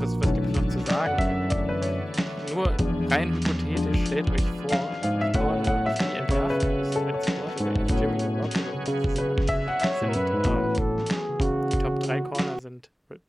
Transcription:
Already playing: tine electric piano A#1, upright piano E3 G#3 A#3, clean electric guitar A#3 F#4
0.23 tine electric piano B1, tonewheel organ D3 B3 C#4 A4, upright piano D3 E3 A3 C#4, kick, closed hi-hat
0.54 kick, closed hi-hat
0.78 snare
0.86 upright piano D5, finger snap, closed hi-hat
0.90 snare
1.06 tine electric piano F#2, upright piano F#5
1.18 tine electric piano F#2, upright piano E5, kick, closed hi-hat
1.50 upright piano D3 E3 A3 C#4 D5, kick, closed hi-hat
1.69 upright piano B4
1.82 upright piano C#5, closed hi-hat
2.14 finger snap, closed hi-hat
2.18 snare
2.38 snare
2.48 closed hi-hat
2.65 kick
2.79 tine electric piano E2, upright piano F3 G#3 D4, tonewheel organ F3 D4 G#4, kick, closed hi-hat
3.10 closed hi-hat
3.33 snare
3.42 finger snap, closed hi-hat
3.46 snare
3.75 upright piano F3 G#3 D4, closed hi-hat
3.94 kick
4.06 closed hi-hat
4.27 kick
4.38 kick, closed hi-hat
4.69 upright piano F5, finger snap, closed hi-hat
4.73 snare
4.92 snare
5.02 tine electric piano G#2, upright piano F5, closed hi-hat
5.21 upright piano E5
5.34 tine electric piano A2, upright piano F#3 B3 C#4 F#5, tonewheel organ F#3 B3 C#4 A4, kick, closed hi-hat
5.64 upright piano F#5, kick, closed hi-hat
5.86 upright piano E5, snare
5.96 upright piano C#5, finger snap, closed hi-hat
6.00 snare
6.19 tine electric piano C#3
6.29 tine electric piano C#3, upright piano C#5, kick, closed hi-hat
6.50 upright piano B4
6.60 kick, closed hi-hat
6.92 upright piano A4, closed hi-hat
7.14 upright piano C#5
7.23 finger snap, closed hi-hat
7.28 snare
7.47 snare
7.58 tine electric piano G#2, closed hi-hat
7.76 kick
7.88 tine electric piano A2, upright piano F#3 B3 C#4, tonewheel organ G#4, kick, closed hi-hat
8.19 closed hi-hat
8.43 snare
8.51 finger snap, closed hi-hat
8.56 snare
8.74 tine electric piano C#3
8.86 tine electric piano C#3, closed hi-hat
9.04 kick
9.16 upright piano B4, closed hi-hat
9.38 kick, snare
9.47 upright piano E5, kick, closed hi-hat
9.68 upright piano F#5
9.80 flugelhorn C#5, upright piano E5, finger snap, closed hi-hat
9.84 snare
10.02 tine electric piano A2
10.09 flugelhorn A#4
10.13 tine electric piano F#2, flugelhorn B4, closed hi-hat
10.33 tine electric piano G#2
10.44 tine electric piano A2, upright piano E3 A3 B3 C4 F#4, kick, closed hi-hat
10.53 upright piano C#4
10.75 kick, closed hi-hat
10.79 flugelhorn A4
10.98 snare
11.06 finger snap, closed hi-hat
11.11 flugelhorn G#4, snare
11.29 tine electric piano C#3
11.40 tine electric piano C#3, flugelhorn F#4, kick, closed hi-hat
11.71 kick, closed hi-hat
12.03 flugelhorn F#4, closed hi-hat
12.33 flugelhorn F4, closed hi-hat
12.38 flugelhorn F#4, finger snap, snare

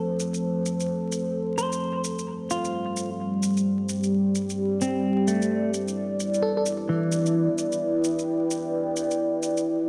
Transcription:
Already playing: ambient pad F3 A4 C5
0.20 shaker
0.34 shaker
0.66 shaker
0.80 shaker
1.12 shaker
1.58 clean electric guitar C5, shaker
1.72 shaker
1.82 ambient pad G3
2.04 shaker
2.19 shaker
2.34 ambient pad G4
2.50 clean electric guitar F4, shaker
2.55 ambient pad D5
2.65 shaker
2.97 shaker
3.43 shaker
3.57 shaker
3.89 shaker
4.03 shaker
4.35 shaker
4.50 shaker
4.81 clean electric guitar C4, shaker
5.28 clean electric guitar A3, shaker
5.42 shaker
5.50 ambient pad E4
5.59 ambient pad B4
5.74 shaker
5.88 shaker
6.20 shaker
6.34 shaker
6.42 fm electric piano A4
6.57 fm electric piano A4
6.66 shaker
6.89 clean electric guitar E3
7.12 shaker
7.18 ambient pad G5
7.26 shaker
7.58 shaker
7.72 shaker
8.04 shaker
8.19 shaker
8.51 shaker
8.96 shaker
9.11 shaker
9.19 ambient pad F4
9.43 shaker
9.57 shaker

